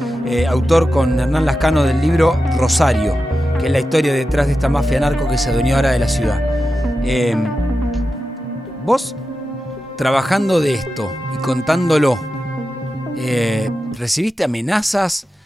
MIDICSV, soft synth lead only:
0, 0, Header, 1, 2, 480
1, 0, Start_track
1, 0, Key_signature, -6, "minor"
1, 0, Tempo, 487805
1, 372, Time_signature, 4, 2, 24, 8
1, 13743, End_track
2, 0, Start_track
2, 0, Title_t, "Soft synth lead"
2, 0, Program_c, 0, 80
2, 0, Note_on_c, 0, 72, 95
2, 131, Note_off_c, 0, 72, 0
2, 852, Note_on_c, 0, 72, 102
2, 1299, Note_off_c, 0, 72, 0
2, 1331, Note_on_c, 0, 75, 105
2, 1808, Note_on_c, 0, 77, 111
2, 1823, Note_off_c, 0, 75, 0
2, 2284, Note_off_c, 0, 77, 0
2, 2290, Note_on_c, 0, 78, 123
2, 2770, Note_on_c, 0, 75, 111
2, 2785, Note_off_c, 0, 78, 0
2, 3250, Note_on_c, 0, 70, 93
2, 3265, Note_off_c, 0, 75, 0
2, 3971, Note_off_c, 0, 70, 0
2, 4693, Note_on_c, 0, 74, 108
2, 5173, Note_on_c, 0, 77, 121
2, 5188, Note_off_c, 0, 74, 0
2, 5649, Note_off_c, 0, 77, 0
2, 5655, Note_on_c, 0, 72, 102
2, 5877, Note_off_c, 0, 72, 0
2, 5895, Note_on_c, 0, 74, 111
2, 7534, Note_off_c, 0, 74, 0
2, 13743, End_track
0, 0, End_of_file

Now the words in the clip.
eh, autor con Hernán Lascano del libro Rosario, que es la historia detrás de esta mafia narco que se adueñó ahora de la ciudad. Em, vos, trabajando de esto y contándolo, eh, ¿recibiste amenazas?